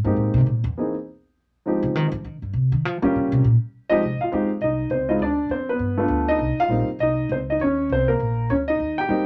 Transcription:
0.04 0.16 G2 medium
0.04 0.44 G#3 medium
0.04 0.44 A#3 medium
0.04 0.44 C4 medium
0.04 0.45 D#4 medium
0.04 0.45 G4 medium
0.16 0.33 A2 medium
0.34 0.46 C3 loud
0.64 0.71 E2 medium
0.78 0.93 E3 medium
0.78 0.93 A#3 soft
0.78 0.94 C4 soft
0.78 0.94 D#4 soft
0.78 0.94 G#4 medium
1.66 2.10 F3 medium
1.66 2.09 G#3 soft
1.66 2.10 C4 soft
1.66 2.10 D#4 soft
1.66 2.10 G4 medium
1.83 1.95 C#3 medium
1.95 2.11 D#3 medium
2.12 2.23 F3 loud
2.25 2.42 D#3 medium
2.42 2.53 G2 medium
2.54 2.71 C3 medium
2.72 2.85 D#3 medium
2.85 3.02 F3 loud
3.02 3.13 D#3 medium
3.02 3.41 G3 medium
3.02 3.41 A#3 medium
3.02 3.41 C#4 medium
3.02 3.41 F4 medium
3.02 3.42 G4 medium
3.16 3.31 C#3 medium
3.32 3.43 C3 loud
3.44 3.55 A#2 medium
3.90 4.01 F3 medium
3.90 4.01 G#3 medium
3.90 4.01 C4 medium
3.90 4.02 D#4 medium
3.90 4.02 G4 medium
3.90 4.21 D#5 loud
4.02 4.19 F1 medium
4.21 4.50 F4 medium
4.21 4.48 F5 medium
4.21 muted upright bass stroke soft
4.32 4.60 F2 medium
4.32 4.48 G#3 medium
4.32 4.48 C4 medium
4.32 4.49 D#4 medium
4.32 4.49 G4 medium
4.61 4.89 C2 medium
4.61 4.90 D#4 medium
4.61 4.92 D#5 medium
4.90 5.18 C#2 medium
4.90 5.07 C4 soft
4.90 5.10 C5 medium
5.09 5.20 G#3 medium
5.09 5.20 C4 medium
5.09 5.21 D#4 medium
5.09 5.20 E4 medium
5.09 5.20 F4 medium
5.09 5.21 D#5 medium
5.19 5.49 D2 medium
5.19 5.52 D5 medium
5.24 5.50 D4 medium
5.49 5.79 F2 medium
5.49 5.69 C4 medium
5.49 5.70 C5 medium
5.69 5.97 B3 medium
5.69 6.25 B4 medium
5.79 6.08 G2 medium
5.97 6.37 A3 medium
5.97 6.38 B3 medium
5.97 6.38 D4 medium
5.97 6.38 F4 medium
6.08 6.38 D2 medium
6.28 6.58 D#4 medium
6.28 6.59 D#5 medium
6.39 6.56 C2 medium
6.56 6.87 F5 loud
6.56 muted upright bass stroke soft
6.61 6.88 F4 medium
6.68 6.86 A#1 medium
6.68 6.86 G3 medium
6.68 6.86 A#3 medium
6.68 6.86 C4 medium
6.68 6.87 D#4 medium
6.88 muted upright bass stroke soft
6.99 7.28 C2 medium
6.99 7.29 D#4 medium
6.99 7.31 D#5 medium
7.29 7.58 C#2 medium
7.29 7.37 C5 medium
7.34 7.39 C4 medium
7.50 7.61 D#4 medium
7.50 7.61 D#5 medium
7.60 7.88 D#2 medium
7.60 7.89 C#4 medium
7.60 7.91 C#5 medium
7.89 8.18 C2 medium
7.89 8.09 C5 medium
7.95 8.09 C4 medium
8.08 8.47 A#3 medium
8.08 8.46 A#4 medium
8.20 8.48 A#1 medium
8.50 8.78 D2 medium
8.50 8.56 C#4 medium
8.50 8.55 C#5 medium
8.68 8.96 D#4 medium
8.68 8.95 D#5 medium
8.80 9.08 D#2 medium
8.98 9.25 G4 medium
8.98 9.25 G5 medium
9.08 9.25 F2 medium
9.08 9.25 G3 medium
9.08 9.25 A#3 soft
9.08 9.25 C4 medium
9.08 9.25 D#4 medium

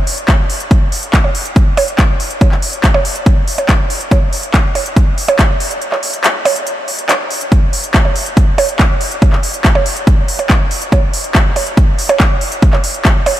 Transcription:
0.07 open hi-hat loud
0.18 closed hi-hat medium
0.28 kick loud
0.28 clap loud
0.28 closed hi-hat medium
0.28 percussion blips soft
0.50 open hi-hat loud
0.60 closed hi-hat medium
0.71 kick loud
0.71 closed hi-hat medium
0.92 open hi-hat loud
1.03 closed hi-hat medium
1.14 kick loud
1.14 clap loud
1.14 closed hi-hat medium
1.24 percussion blips soft
1.35 open hi-hat loud
1.45 closed hi-hat medium
1.56 kick loud
1.56 closed hi-hat medium
1.77 open hi-hat loud
1.77 percussion blips medium
1.88 closed hi-hat medium
1.99 kick loud
1.99 clap loud
1.99 closed hi-hat medium
2.20 open hi-hat loud
2.31 closed hi-hat medium
2.41 kick loud
2.41 closed hi-hat medium
2.41 percussion blips soft
2.52 clap soft
2.62 open hi-hat loud
2.73 closed hi-hat medium
2.84 kick loud
2.84 clap loud
2.84 closed hi-hat medium
2.94 percussion blips medium
3.05 open hi-hat loud
3.16 closed hi-hat medium
3.26 kick loud
3.26 closed hi-hat medium
3.48 open hi-hat loud
3.58 closed hi-hat medium
3.58 percussion blips soft
3.69 kick loud
3.69 clap loud
3.69 closed hi-hat medium
3.90 open hi-hat medium
4.01 closed hi-hat medium
4.11 kick loud
4.11 closed hi-hat medium
4.11 percussion blips medium
4.33 open hi-hat loud
4.43 closed hi-hat medium
4.54 kick loud
4.54 clap loud
4.54 closed hi-hat medium
4.75 open hi-hat medium
4.75 percussion blips soft
4.86 closed hi-hat medium
4.96 kick loud
4.96 closed hi-hat medium
5.18 open hi-hat loud
5.28 closed hi-hat medium
5.28 percussion blips medium
5.39 kick loud
5.39 clap loud
5.39 closed hi-hat medium
5.60 open hi-hat medium
5.71 closed hi-hat medium
5.82 closed hi-hat medium
5.92 clap soft
5.92 percussion blips soft
6.03 open hi-hat loud
6.13 closed hi-hat medium
6.24 clap loud
6.24 closed hi-hat medium
6.45 open hi-hat loud
6.45 percussion blips medium
6.56 closed hi-hat medium
6.67 closed hi-hat medium
6.88 open hi-hat loud
6.99 closed hi-hat medium
7.09 clap loud
7.09 closed hi-hat medium
7.09 percussion blips soft
7.31 open hi-hat medium
7.41 closed hi-hat medium
7.52 kick loud
7.52 closed hi-hat medium
7.73 open hi-hat loud
7.84 closed hi-hat medium
7.94 kick loud
7.94 clap loud
7.94 closed hi-hat medium
8.05 percussion blips soft
8.16 open hi-hat loud
8.26 closed hi-hat medium
8.37 kick loud
8.37 closed hi-hat medium
8.58 open hi-hat loud
8.58 percussion blips medium
8.69 closed hi-hat medium
8.79 kick loud
8.79 clap loud
8.79 closed hi-hat medium
9.01 open hi-hat medium
9.11 closed hi-hat medium
9.22 kick loud
9.22 closed hi-hat medium
9.22 percussion blips soft
9.33 clap soft
9.43 open hi-hat loud
9.54 closed hi-hat medium
9.65 kick loud
9.65 clap loud
9.65 closed hi-hat medium
9.75 percussion blips medium
9.86 open hi-hat loud
9.96 closed hi-hat medium
10.07 kick loud
10.07 closed hi-hat medium
10.28 open hi-hat loud
10.39 closed hi-hat medium
10.39 percussion blips soft
10.50 kick loud
10.50 clap loud
10.50 closed hi-hat medium
10.71 open hi-hat loud
10.82 closed hi-hat medium
10.92 kick loud
10.92 closed hi-hat medium
10.92 percussion blips medium
11.13 open hi-hat loud
11.24 closed hi-hat medium
11.35 kick loud
11.35 clap loud
11.35 closed hi-hat medium
11.56 open hi-hat loud
11.56 percussion blips soft
11.67 closed hi-hat medium
11.77 kick loud
11.77 closed hi-hat medium
11.99 open hi-hat loud
12.09 closed hi-hat medium
12.09 percussion blips medium
12.20 kick loud
12.20 clap loud
12.20 closed hi-hat medium
12.41 open hi-hat loud
12.52 closed hi-hat medium
12.62 kick loud
12.62 closed hi-hat medium
12.73 clap soft
12.73 percussion blips soft
12.84 open hi-hat loud
12.94 closed hi-hat medium
13.05 kick loud
13.05 clap loud
13.05 closed hi-hat medium
13.26 open hi-hat loud
13.26 percussion blips medium

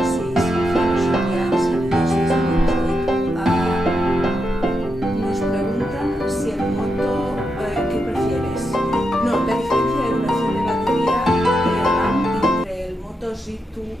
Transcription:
0.00 0.19 F3 medium
0.00 0.19 A3 medium
0.00 0.20 C4 medium
0.00 0.15 C5 medium
0.00 0.15 A5 medium
0.18 0.48 C3 medium
0.36 0.69 F2 loud
0.36 0.59 A3 medium
0.36 0.67 F5 medium
0.55 0.86 F4 medium
0.75 0.96 F3 medium
0.75 0.97 A3 medium
0.75 0.97 C4 medium
0.75 0.93 C5 medium
0.75 0.93 A5 medium
0.94 1.25 C3 medium
1.14 1.47 C2 loud
1.14 1.45 C5 medium
1.33 1.64 F4 medium
1.52 1.74 F3 medium
1.52 1.74 A3 medium
1.52 1.74 C4 medium
1.52 1.70 C5 medium
1.52 1.70 A5 medium
1.71 1.91 C3 medium
1.91 2.24 E2 loud
1.91 2.22 G5 loud
2.10 2.41 G4 medium
2.30 2.51 G3 medium
2.30 2.51 C4 medium
2.30 2.47 C5 medium
2.30 2.48 G5 medium
2.49 2.80 E3 medium
2.68 3.01 E2 medium
2.68 2.99 C5 medium
2.89 3.19 G4 medium
3.07 3.29 G3 medium
3.07 3.29 C4 medium
3.07 3.25 C5 medium
3.07 3.25 G5 medium
3.27 3.46 E3 medium
3.46 3.79 F2 loud
3.46 3.69 A3 medium
3.46 3.77 A5 medium
3.66 3.97 A4 medium
3.86 4.07 F3 medium
3.86 4.07 A3 medium
3.86 4.07 C4 medium
3.86 4.03 C5 medium
3.86 4.03 F5 medium
4.05 4.36 C3 medium
4.24 4.57 C2 medium
4.24 4.55 C5 medium
4.43 4.74 A4 medium
4.63 4.84 F3 medium
4.63 4.85 A3 medium
4.63 4.85 C4 medium
4.63 4.80 C5 medium
4.63 4.81 F5 medium
4.82 5.02 C3 medium
5.02 5.35 G2 medium
5.02 5.25 B3 medium
5.02 5.33 G5 medium
5.22 5.53 G4 medium
5.41 5.59 D3 medium
5.41 5.63 G3 medium
5.41 5.63 B3 medium
5.41 5.59 B4 medium
5.41 5.59 D5 medium
5.61 5.92 D3 medium
5.80 6.13 D2 medium
5.80 6.11 B4 medium
6.00 6.31 G4 medium
6.20 6.38 D3 medium
6.20 6.42 G3 medium
6.20 6.42 B3 medium
6.20 6.37 B4 medium
6.20 6.37 D5 medium
6.39 6.70 D3 medium
6.59 6.92 G2 medium
6.59 6.82 B3 medium
6.59 6.90 G5 medium
6.79 7.10 G4 medium
6.98 7.16 D3 medium
6.98 7.20 G3 soft
6.98 7.20 B3 medium
6.98 7.15 B4 medium
6.98 7.16 D5 medium
7.18 7.49 D3 medium
7.37 7.71 D2 medium
7.37 7.68 B4 medium
7.57 7.88 G4 medium
7.76 7.94 D3 medium
7.76 7.98 G3 soft
7.76 7.99 B3 soft
7.76 8.13 F4 medium
7.76 7.94 B4 medium
7.76 7.94 D5 medium
7.76 8.15 F5 medium
7.95 8.15 D3 medium
8.15 8.48 C3 medium
8.15 8.38 E4 medium
8.15 8.70 G4 medium
8.15 8.74 G5 medium
8.55 8.76 E3 medium
8.55 8.76 A#3 medium
8.55 8.77 C4 soft
8.73 8.92 C5 medium
8.73 8.93 C6 medium
8.93 9.26 G2 medium
8.93 9.12 A#4 medium
8.93 9.13 A#5 loud
9.12 9.31 D5 medium
9.12 9.32 D6 medium
9.32 9.54 E3 medium
9.32 9.54 A#3 medium
9.32 9.54 C4 medium
9.32 9.51 C5 medium
9.32 9.52 C6 medium
9.51 9.70 A#4 medium
9.51 9.71 A#5 medium
9.70 10.04 C3 medium
9.70 9.94 E4 medium
9.70 10.25 C5 medium
9.70 10.29 C6 loud
10.10 10.31 E3 medium
10.10 10.31 A#3 soft
10.10 10.32 C4 medium
10.29 10.66 A#4 medium
10.29 10.68 A#5 loud
10.48 10.81 G2 medium
10.68 10.87 A4 medium
10.68 10.87 A5 medium
10.87 11.09 E3 medium
10.87 11.09 A#3 medium
10.87 11.09 C4 medium
10.87 11.06 A#4 medium
10.87 11.06 A#5 loud
11.07 11.25 C5 medium
11.07 11.26 C6 loud
11.26 11.60 F2 loud
11.26 11.49 A3 medium
11.26 11.45 A4 loud
11.26 11.46 A5 loud
11.45 11.82 B4 loud
11.45 11.84 B5 loud
11.65 11.87 F3 medium
11.65 11.87 A3 medium
11.65 11.87 C4 medium
11.85 12.21 C5 medium
11.85 12.23 C6 loud
12.04 12.37 C2 medium
12.24 12.42 A4 medium
12.24 12.43 A5 loud
12.43 12.64 F3 medium
12.43 12.64 A3 medium
12.43 12.64 C4 medium
12.43 12.64 C5 medium
12.43 12.64 C6 loud

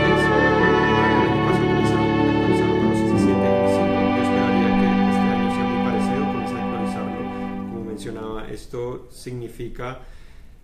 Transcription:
0.00 1.17 D2 soft
0.00 0.20 A2 soft
0.00 2.79 F#4 medium
0.00 1.19 A4 medium
0.00 0.31 D5 medium
0.05 0.48 F#3 soft
0.30 0.76 D4 soft
0.30 0.61 C5 medium
0.59 1.06 F#3 soft
0.59 1.20 B4 medium
0.89 1.36 A2 soft
1.17 3.09 D2 soft
1.17 2.12 F#4 medium
1.17 3.11 A4 medium
1.50 2.00 F#3 soft
1.81 2.33 A2 soft
2.14 2.68 D4 soft
2.47 3.00 F#3 soft
2.82 3.13 A2 soft
3.11 7.47 G2 soft
3.11 7.47 G3 medium
3.11 7.45 B3 medium
3.11 7.46 G4 medium
3.20 7.54 G3 soft
3.27 7.61 D4 soft
3.34 7.68 B4 soft
3.41 7.75 D5 soft

